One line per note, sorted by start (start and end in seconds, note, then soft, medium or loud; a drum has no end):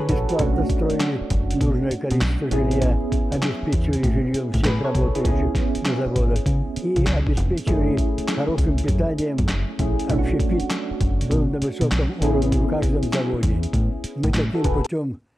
0.00 0.36 A3 medium
0.00 0.36 C#4 medium
0.00 0.36 E4 medium
0.00 0.42 G#4 medium
0.00 0.10 A4 soft
0.00 0.41 B4 medium
0.00 0.42 C#5 medium
0.09 0.24 A#1 medium
0.09 0.28 F#4 medium
0.09 0.29 A4 medium
0.09 kick medium
0.09 closed hi-hat medium
0.29 0.40 F#4 medium
0.29 closed hi-hat medium
0.39 0.61 B1 loud
0.39 2.47 A3 medium
0.39 2.48 C#4 medium
0.39 2.48 D4 medium
0.39 2.49 F#4 medium
0.39 kick loud
0.39 closed hi-hat medium
0.70 kick loud
0.70 closed hi-hat medium
0.90 muted fingered electric bass stroke soft
0.90 closed hi-hat medium
1.00 snare loud
1.00 clap loud
1.00 closed hi-hat medium
1.21 muted fingered electric bass stroke soft
1.30 1.52 F#1 medium
1.30 kick medium
1.30 closed hi-hat medium
1.51 closed hi-hat medium
1.61 1.75 B2 medium
1.61 kick medium
1.61 closed hi-hat medium
1.91 muted fingered electric bass stroke soft
1.91 closed hi-hat medium
2.11 2.19 B2 medium
2.11 closed hi-hat medium
2.21 2.36 B1 medium
2.21 snare loud
2.21 clap medium
2.21 closed hi-hat medium
2.51 2.95 A1 loud
2.51 4.90 B3 medium
2.51 4.90 C#4 medium
2.51 4.60 E4 medium
2.51 4.61 G#4 medium
2.51 closed hi-hat medium
2.71 closed hi-hat medium
2.82 kick loud
2.82 closed hi-hat medium
3.12 kick medium
3.12 closed hi-hat medium
3.32 muted fingered electric bass stroke soft
3.32 closed hi-hat medium
3.42 snare loud
3.42 clap loud
3.42 closed hi-hat medium
3.63 muted fingered electric bass stroke soft
3.73 3.95 E2 medium
3.73 kick medium
3.73 closed hi-hat medium
3.93 closed hi-hat medium
4.03 4.18 A2 medium
4.03 kick medium
4.03 closed hi-hat medium
4.34 muted fingered electric bass stroke soft
4.34 closed hi-hat medium
4.54 4.61 A2 medium
4.54 kick medium
4.54 closed hi-hat medium
4.64 4.79 A2 medium
4.64 4.84 G#4 medium
4.64 4.83 B4 medium
4.64 snare loud
4.64 clap medium
4.64 closed hi-hat medium
4.84 5.13 A4 medium
4.84 5.13 C#5 medium
4.95 5.09 C2 loud
4.95 kick medium
4.95 closed hi-hat medium
5.15 5.25 E4 medium
5.15 5.25 G#4 medium
5.15 closed hi-hat medium
5.24 5.47 C#2 loud
5.24 7.63 B3 medium
5.24 7.63 C#4 medium
5.24 7.64 E4 medium
5.24 7.64 G#4 medium
5.24 kick loud
5.24 closed hi-hat medium
5.55 kick loud
5.55 snare medium
5.55 closed hi-hat medium
5.75 muted fingered electric bass stroke soft
5.75 closed hi-hat medium
5.85 snare loud
5.85 clap loud
5.85 closed hi-hat medium
6.06 muted fingered electric bass stroke soft
6.16 6.38 G#1 medium
6.16 kick medium
6.16 closed hi-hat medium
6.36 closed hi-hat medium
6.46 6.60 C#3 medium
6.46 kick medium
6.46 closed hi-hat medium
6.76 muted fingered electric bass stroke soft
6.76 closed hi-hat medium
6.96 7.04 C#3 medium
6.96 kick medium
6.96 closed hi-hat medium
7.06 7.21 C#2 medium
7.06 snare loud
7.06 clap medium
7.06 closed hi-hat medium
7.27 kick medium
7.37 7.51 F1 loud
7.37 closed hi-hat medium
7.58 closed hi-hat medium
7.67 7.89 F#1 loud
7.67 9.75 A3 medium
7.67 9.75 C#4 medium
7.67 9.76 E4 medium
7.67 9.76 G#4 medium
7.67 kick loud
7.67 closed hi-hat medium
7.97 kick medium
7.97 closed hi-hat medium
8.18 muted fingered electric bass stroke soft
8.18 closed hi-hat medium
8.28 snare loud
8.28 clap medium
8.28 closed hi-hat medium
8.48 muted fingered electric bass stroke soft
8.58 8.80 C#2 medium
8.58 kick medium
8.58 closed hi-hat medium
8.78 closed hi-hat medium
8.88 9.03 F#2 loud
8.88 kick loud
8.88 closed hi-hat medium
9.18 muted fingered electric bass stroke soft
9.18 closed hi-hat medium
9.38 9.46 F#2 loud
9.38 kick medium
9.38 closed hi-hat medium
9.48 9.63 F#1 medium
9.48 snare loud
9.48 clap medium
9.48 closed hi-hat medium
9.79 9.94 A#1 medium
9.79 10.08 A3 medium
9.79 10.09 C#4 soft
9.79 10.10 E4 medium
9.79 10.10 G#4 medium
9.79 kick medium
9.79 closed hi-hat medium
9.99 closed hi-hat medium
10.10 10.31 B1 loud
10.10 12.18 A3 medium
10.10 12.18 C#4 medium
10.10 12.18 D4 medium
10.10 10.19 E4 medium
10.10 kick loud
10.10 closed hi-hat medium
10.18 12.22 F#4 medium
10.40 kick medium
10.40 closed hi-hat medium
10.60 muted fingered electric bass stroke soft
10.60 closed hi-hat medium
10.70 snare loud
10.70 clap loud
10.70 closed hi-hat medium
10.91 muted fingered electric bass stroke soft
11.01 11.22 F#1 medium
11.01 kick medium
11.01 closed hi-hat medium
11.21 closed hi-hat medium
11.31 11.45 B2 medium
11.31 kick loud
11.31 closed hi-hat medium
11.62 muted fingered electric bass stroke soft
11.62 closed hi-hat medium
11.81 11.89 B2 medium
11.81 closed hi-hat medium
11.91 12.06 B1 medium
11.91 snare loud
11.91 clap medium
11.91 closed hi-hat medium
12.21 12.65 A1 loud
12.21 14.60 B3 medium
12.21 14.61 C#4 medium
12.21 14.61 E4 medium
12.21 14.31 G#4 medium
12.21 closed hi-hat medium
12.42 closed hi-hat medium
12.52 kick loud
12.52 closed hi-hat medium
12.82 kick medium
12.82 closed hi-hat medium
13.03 muted fingered electric bass stroke soft
13.03 closed hi-hat soft
13.13 snare loud
13.13 clap medium
13.13 closed hi-hat medium
13.33 muted fingered electric bass stroke soft
13.43 13.65 E2 medium
13.43 kick medium
13.43 closed hi-hat medium
13.63 closed hi-hat medium
13.73 13.88 A2 medium
13.73 kick medium
13.73 closed hi-hat medium
14.04 muted fingered electric bass stroke soft
14.04 closed hi-hat medium
14.23 14.31 A2 loud
14.23 kick medium
14.23 closed hi-hat medium
14.34 14.48 A2 medium
14.34 snare loud
14.34 clap medium
14.34 closed hi-hat medium
14.55 14.64 F#4 medium
14.55 14.64 A4 medium
14.64 14.79 D#1 medium
14.64 14.84 G#4 medium
14.64 14.84 B4 medium
14.64 kick medium
14.64 closed hi-hat medium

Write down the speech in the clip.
бесплатно, строили нужное количество жилья обеспечивали жильем всех работающих на заводах и обеспечивали хорошим питанием. Общепит был на высоком уровне в каждом заводе. Мы таким путем,